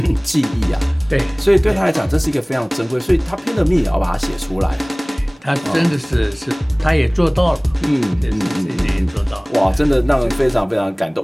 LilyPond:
<<
  \new Staff \with { instrumentName = "808-style bass" } { \clef bass \time 4/4 \key g \dorian \tempo 4 = 158 g,,16 r4 r16 g,,8 d,8 g,,4. | g,,16 r4 r16 g,,16 r2 r16 | d,,16 r4 r16 d,,8 a,,8 d,,4. | d,,16 r4 r16 d,,16 r2 r16 |
g,,16 r4 r16 g,,8 d,8 g,,4. | g,,16 r4 r16 g,,16 r4 r16 d,,16 f,,16 d,16 r16 | d,,16 r4 r16 d,,8 a,,8 d,,4. | }
  \new DrumStaff \with { instrumentName = "Drums" } \drummode { \time 4/4 <hh bd>16 sn16 hh16 sn16 <hh sn>16 bd16 <hh sn>16 sn16 <hh sn>8 hh16 hh16 <hh sn>16 sn16 <hh sn>8 | <hh bd>16 sn16 hh16 sn16 <hh sn>16 bd16 hh16 sn16 hh16 hh16 <hh sn>16 hh16 <hh sn>16 sn16 hh16 sn16 | <hh bd>16 sn16 hh16 sn16 <hh sn>16 bd16 hh16 sn16 hh8 hh16 hh16 <hh sn>16 sn16 <hh sn>8 | <hh bd>16 sn16 <hh sn>16 <hh sn>16 <hh sn>16 <hh sn>16 hh16 sn16 r8 <hh sn>16 <hh sn>16 <hh sn>16 <hh sn>16 hh16 sn16 |
<hh bd>16 sn16 hh16 sn16 <hh sn>16 bd16 hh16 sn16 hh4 hh16 <hh bd>16 sn16 hh16 | <hh bd>16 sn16 <hh sn>16 sn16 <hh sn>16 bd16 hh16 sn16 <hh sn>32 <hh sn>32 <hh sn>32 <hh sn>32 hh16 sn16 <hh sn>16 <hh sn>16 hh16 sn16 | <hh bd>16 sn16 hh16 sn16 <hh sn>16 bd16 hh16 sn16 hh8 hh16 hh16 <hh sn>16 sn16 <hh sn>8 | }
>>